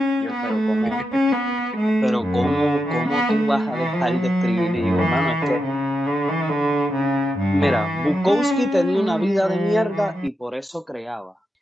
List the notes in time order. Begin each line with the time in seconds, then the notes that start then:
Already playing: C#4
0.30 B3
0.50 A3
0.91 B3
1.12 C#4
1.33 B3
1.76 A3
2.22 F#2
2.43 D3
2.87 E3
3.08 B3
3.28 A3
3.72 E3
3.93 F3
4.14 F#3
4.57 F3
4.78 F#2
4.99 E3
5.42 D3
5.63 C#3
6.06 D3
6.28 E3
6.49 D3
6.93 C#3
7.39 G2
7.62 E3
8.08 F#3
8.29 D4
8.51 C#4
8.96 A3
9.20 G3
9.43 F3
9.92 E3
10.15 F#3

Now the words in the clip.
Pero ¿cómo? pero ¿cómo, cómo tú vas a dejar de escribir? Y digo, mano, es que, mira, Bukowski tenía una vida de mierda y por eso creaba.